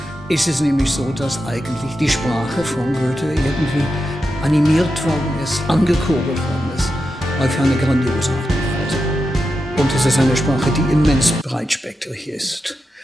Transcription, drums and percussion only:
0.37 closed hi-hat medium
0.79 kick medium
0.79 closed hi-hat medium
1.22 closed hi-hat soft
1.65 closed hi-hat soft
2.08 kick medium
2.08 snare medium
2.08 closed hi-hat medium
2.51 closed hi-hat medium
2.94 closed hi-hat medium
3.36 kick medium
3.36 snare soft
3.36 crash medium
3.80 ride medium
4.22 kick medium
4.22 snare soft
4.22 ride soft
4.65 ride medium
5.08 snare medium
5.08 ride medium
5.51 ride medium
5.93 kick medium
5.93 snare medium
5.93 ride medium
6.36 ride medium
6.79 kick medium
6.79 snare medium
6.79 ride medium
7.21 ride medium
7.64 snare medium
7.64 ride medium
8.07 ride medium
8.50 kick medium
8.50 snare medium
8.50 ride medium
8.92 snare medium
8.92 ride medium
9.35 kick medium
9.35 snare medium
9.35 ride medium
9.78 snare medium
9.78 ride medium
10.20 snare medium
10.20 ride medium
10.63 snare loud
10.63 ride medium
11.05 kick loud
11.05 snare loud
11.26 snare loud

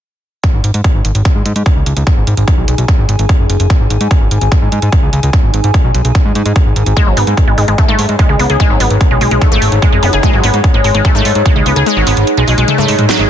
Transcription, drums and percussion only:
0.44 kick loud
0.44 closed hi-hat medium
0.64 closed hi-hat medium
0.74 closed hi-hat medium
0.84 kick loud
0.84 closed hi-hat medium
1.05 closed hi-hat medium
1.15 closed hi-hat medium
1.25 kick loud
1.25 closed hi-hat medium
1.46 closed hi-hat medium
1.56 closed hi-hat medium
1.66 kick loud
1.66 closed hi-hat medium
1.86 closed hi-hat medium
1.97 closed hi-hat medium
2.07 kick loud
2.07 closed hi-hat medium
2.27 closed hi-hat medium
2.37 closed hi-hat medium
2.48 kick loud
2.48 closed hi-hat medium
2.68 closed hi-hat loud
2.78 closed hi-hat medium
2.88 kick loud
2.88 closed hi-hat medium
3.09 closed hi-hat medium
3.19 closed hi-hat medium
3.29 kick loud
3.29 closed hi-hat medium
3.50 closed hi-hat medium
3.60 closed hi-hat medium
3.70 kick loud
3.70 closed hi-hat medium
3.90 closed hi-hat medium
4.01 closed hi-hat medium
4.11 kick loud
4.11 closed hi-hat medium
4.31 closed hi-hat medium
4.41 closed hi-hat medium
4.52 kick loud
4.52 closed hi-hat medium
4.72 closed hi-hat medium
4.82 closed hi-hat medium
4.92 kick loud
4.92 closed hi-hat medium
5.13 closed hi-hat medium
5.23 closed hi-hat medium
5.33 kick loud
5.33 closed hi-hat medium
5.54 closed hi-hat medium
5.64 closed hi-hat medium
5.74 kick loud
5.74 closed hi-hat medium
5.95 closed hi-hat medium
6.05 closed hi-hat medium
6.15 kick loud
6.15 closed hi-hat medium
6.35 closed hi-hat medium
6.46 closed hi-hat medium
6.56 kick loud
6.56 closed hi-hat medium
6.76 closed hi-hat medium
6.86 closed hi-hat medium
6.97 kick loud
6.97 closed hi-hat medium
7.17 open hi-hat loud
7.27 closed hi-hat medium
7.37 kick loud
7.37 closed hi-hat medium
7.58 open hi-hat medium
7.68 closed hi-hat medium
7.78 kick loud
7.78 closed hi-hat medium
7.99 open hi-hat loud
8.09 closed hi-hat medium
8.19 kick loud
8.19 closed hi-hat medium
8.39 open hi-hat medium
8.50 closed hi-hat medium
8.60 kick loud
8.60 closed hi-hat medium
8.80 open hi-hat loud
8.90 closed hi-hat medium
9.01 kick loud
9.01 closed hi-hat medium
9.21 open hi-hat medium
9.31 closed hi-hat medium
9.41 kick loud
9.41 closed hi-hat medium
9.62 open hi-hat loud
9.72 closed hi-hat medium
9.82 kick loud
9.82 closed hi-hat medium
10.03 open hi-hat medium
10.13 closed hi-hat medium
10.23 kick loud
10.23 closed hi-hat medium
10.44 open hi-hat loud
10.54 closed hi-hat medium
10.64 kick loud
10.64 closed hi-hat medium
10.84 open hi-hat medium
10.95 closed hi-hat medium
11.05 kick loud
11.05 closed hi-hat medium
11.25 open hi-hat loud
11.35 closed hi-hat medium
11.46 kick loud
11.46 closed hi-hat medium
11.66 open hi-hat medium
11.76 closed hi-hat medium
11.86 closed hi-hat medium
12.07 open hi-hat loud
12.17 closed hi-hat medium
12.27 closed hi-hat medium
12.48 open hi-hat medium
12.58 closed hi-hat medium
12.68 closed hi-hat medium
12.68 high tom medium
12.78 high tom medium
12.88 open hi-hat loud
12.99 closed hi-hat medium
12.99 mid tom medium
13.09 snare medium
13.09 closed hi-hat medium

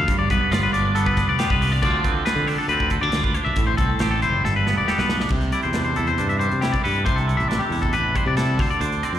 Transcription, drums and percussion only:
0.08 kick loud
0.08 closed hi-hat medium
0.30 kick medium
0.30 closed hi-hat medium
0.52 snare loud
0.52 closed hi-hat medium
0.74 closed hi-hat medium
0.96 closed hi-hat medium
1.06 kick medium
1.17 kick medium
1.17 snare soft
1.17 closed hi-hat medium
1.39 snare medium
1.39 closed hi-hat medium
1.50 kick medium
1.62 open hi-hat medium
1.83 kick loud
1.83 closed hi-hat medium
2.04 kick medium
2.04 closed hi-hat medium
2.26 snare loud
2.26 closed hi-hat medium
2.48 open hi-hat medium
2.69 closed hi-hat medium
2.80 kick medium
2.90 kick medium
2.90 closed hi-hat medium
3.12 snare medium
3.12 closed hi-hat medium
3.24 kick medium
3.34 closed hi-hat medium
3.56 kick medium
3.56 closed hi-hat medium
3.78 kick medium
3.78 closed hi-hat medium
3.99 snare loud
3.99 closed hi-hat medium
4.22 closed hi-hat soft
4.45 snare medium
4.67 snare medium
4.88 snare medium
4.99 snare medium
5.09 snare medium
5.20 snare medium
5.29 kick medium
5.29 crash medium
5.41 closed hi-hat soft
5.52 closed hi-hat medium
5.62 closed hi-hat soft
5.73 snare medium
5.73 closed hi-hat medium
5.84 closed hi-hat soft
5.96 closed hi-hat medium
6.07 closed hi-hat soft
6.18 closed hi-hat medium
6.30 closed hi-hat soft
6.41 closed hi-hat medium
6.51 closed hi-hat soft
6.62 snare medium
6.62 closed hi-hat medium
6.74 kick medium
6.74 closed hi-hat soft
6.85 open hi-hat medium
6.96 closed hi-hat soft
7.06 kick medium
7.06 closed hi-hat medium
7.18 closed hi-hat soft
7.29 closed hi-hat soft
7.40 closed hi-hat soft
7.51 snare medium
7.51 closed hi-hat medium
7.72 open hi-hat medium
7.82 kick medium
7.82 closed hi-hat soft
7.93 closed hi-hat medium
8.15 kick medium
8.15 closed hi-hat medium
8.37 snare medium
8.37 closed hi-hat medium
8.59 kick medium
8.59 open hi-hat medium
8.71 closed hi-hat soft
8.81 closed hi-hat medium
8.92 closed hi-hat soft
9.03 closed hi-hat medium
9.15 closed hi-hat soft

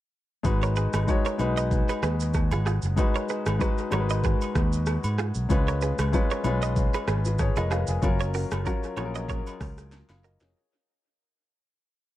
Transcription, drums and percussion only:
0.45 kick loud
0.45 high agogo medium
0.45 shaker medium
0.63 shaker soft
0.76 shaker medium
0.93 cross-stick loud
0.93 high agogo medium
0.93 shaker medium
1.08 kick loud
1.08 low woodblock medium
1.08 shaker medium
1.25 shaker soft
1.39 high agogo medium
1.39 shaker soft
1.57 shaker medium
1.71 kick medium
1.71 shaker medium
1.89 high agogo medium
1.89 shaker medium
2.03 cross-stick loud
2.03 shaker medium
2.20 shaker loud
2.34 kick loud
2.34 cross-stick medium
2.34 low woodblock medium
2.34 shaker medium
2.51 high agogo medium
2.51 shaker medium
2.66 cross-stick medium
2.66 shaker medium
2.82 shaker medium
2.98 kick loud
2.98 high agogo medium
2.98 shaker medium
3.15 shaker soft
3.29 shaker medium
3.46 cross-stick loud
3.46 high agogo medium
3.46 shaker medium
3.61 kick medium
3.61 low woodblock medium
3.61 shaker medium
3.78 shaker soft
3.92 cross-stick medium
3.92 high agogo medium
3.92 shaker soft
4.10 shaker medium
4.24 kick medium
4.24 shaker medium
4.41 high agogo medium
4.41 shaker medium
4.55 kick medium
4.55 cross-stick loud
4.55 shaker medium
4.73 shaker loud
4.86 cross-stick medium
4.86 low woodblock medium
4.86 shaker medium
5.04 high agogo medium
5.04 shaker medium
5.18 cross-stick medium
5.18 shaker medium
5.35 shaker loud
5.50 kick loud
5.50 high agogo medium
5.50 shaker medium
5.68 shaker soft
5.81 shaker medium
5.99 cross-stick loud
5.99 high agogo medium
5.99 shaker medium
6.13 kick loud
6.13 low woodblock medium
6.13 shaker medium
6.31 shaker soft
6.44 high agogo medium
6.44 shaker soft
6.62 shaker medium
6.76 kick medium
6.76 shaker medium
6.94 high agogo medium
6.94 shaker medium
7.08 cross-stick loud
7.08 shaker medium
7.25 shaker loud
7.39 kick loud
7.39 cross-stick medium
7.39 low woodblock medium
7.39 shaker medium
7.56 high agogo medium
7.56 shaker medium
7.71 cross-stick medium
7.71 shaker medium
7.87 shaker loud
8.03 kick loud
8.03 high agogo medium
8.03 shaker medium
8.21 shaker soft
8.34 open hi-hat medium
8.34 shaker medium
8.51 cross-stick loud
8.51 high agogo medium
8.51 shaker medium
8.66 kick medium
8.66 low woodblock medium
8.66 shaker medium
8.83 shaker soft
8.97 cross-stick medium
8.97 high agogo medium
8.97 shaker soft
9.15 shaker medium
9.29 kick loud
9.29 shaker medium
9.47 high agogo medium
9.47 shaker medium
9.61 kick loud
9.61 cross-stick loud
9.61 open hi-hat medium
9.61 shaker medium
9.78 cross-stick medium
9.78 shaker loud
9.92 snare medium
9.92 low woodblock medium
9.92 shaker medium
10.09 snare medium
10.09 high agogo medium
10.09 shaker medium
10.24 shaker medium
10.40 snare loud
10.40 shaker loud

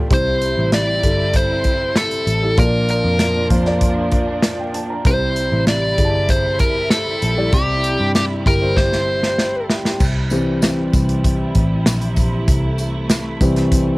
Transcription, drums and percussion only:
0.11 kick loud
0.11 closed hi-hat medium
0.42 closed hi-hat medium
0.72 snare medium
0.72 closed hi-hat medium
1.03 kick medium
1.03 closed hi-hat medium
1.33 kick medium
1.33 closed hi-hat medium
1.64 kick medium
1.64 closed hi-hat medium
1.96 snare loud
1.96 closed hi-hat medium
2.11 closed hi-hat soft
2.27 closed hi-hat medium
2.58 kick loud
2.58 closed hi-hat medium
2.89 closed hi-hat soft
3.19 snare medium
3.19 closed hi-hat medium
3.50 kick medium
3.50 closed hi-hat medium
3.65 snare soft
3.81 kick medium
3.81 closed hi-hat medium
4.12 kick medium
4.12 closed hi-hat medium
4.43 snare loud
4.43 closed hi-hat medium
4.74 closed hi-hat medium
5.05 kick loud
5.05 closed hi-hat medium
5.36 closed hi-hat medium
5.67 snare loud
5.67 closed hi-hat medium
5.98 kick medium
5.98 closed hi-hat medium
6.29 kick medium
6.29 closed hi-hat medium
6.59 kick medium
6.59 closed hi-hat medium
6.90 snare loud
6.90 closed hi-hat medium
7.22 closed hi-hat medium
7.53 kick loud
7.53 closed hi-hat medium
7.84 closed hi-hat medium
8.15 snare medium
8.15 closed hi-hat medium
8.46 kick medium
8.46 closed hi-hat medium
8.77 kick medium
8.77 snare medium
8.93 snare soft
9.23 snare medium
9.38 snare medium
9.70 snare medium
9.85 snare medium
10.00 kick loud
10.00 crash medium
10.00 tambourine soft
10.30 closed hi-hat soft
10.30 tambourine soft
10.62 snare loud
10.62 closed hi-hat medium
10.62 tambourine medium
10.93 kick medium
10.93 closed hi-hat medium
10.93 tambourine soft
11.09 closed hi-hat medium
11.24 kick medium
11.24 closed hi-hat medium
11.55 kick medium
11.55 closed hi-hat medium
11.86 snare loud
11.86 closed hi-hat medium
11.86 tambourine medium
12.02 closed hi-hat medium
12.16 kick medium
12.16 closed hi-hat medium
12.16 tambourine medium
12.48 kick loud
12.48 closed hi-hat medium
12.48 tambourine soft
12.78 closed hi-hat medium
12.78 tambourine soft
13.10 snare loud
13.10 closed hi-hat medium
13.10 tambourine medium
13.41 kick medium
13.41 closed hi-hat medium
13.41 tambourine medium
13.56 snare soft
13.56 closed hi-hat medium
13.72 kick medium
13.72 closed hi-hat medium
13.72 tambourine soft

